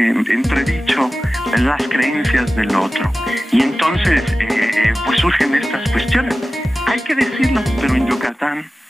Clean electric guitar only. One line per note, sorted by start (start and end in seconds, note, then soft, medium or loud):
0.44 0.88 A#3 medium
1.12 1.18 D#4 medium
1.34 1.45 F4 medium
1.46 1.56 A#3 medium
1.92 2.01 A#3 medium
2.02 2.09 D#4 medium
2.14 2.24 G#3 medium
2.25 2.69 A#3 medium
2.92 2.99 D#4 medium
3.15 3.26 F4 medium
3.27 3.37 A#3 medium
3.72 3.82 A#3 medium
3.83 3.89 D#4 medium
3.94 4.04 G#3 medium
4.05 4.49 A#3 medium
4.73 4.79 D#4 medium
4.95 5.06 F4 medium
5.07 5.17 A#3 medium
5.52 5.62 A#3 medium
5.63 5.69 D#4 medium
5.75 5.84 G#3 medium
5.86 6.30 A#3 medium
6.53 6.60 D#4 medium
6.76 6.86 F4 medium
6.87 6.97 A#3 medium
7.32 7.42 A#3 medium
7.43 7.50 D#4 medium
7.55 7.65 G#3 medium
7.66 8.10 A#3 medium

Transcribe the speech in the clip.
entredicho las creencias del otro. Y entonces, eh, pues surgen estas cuestiones. Hay que decirlo, pero en Yucatán,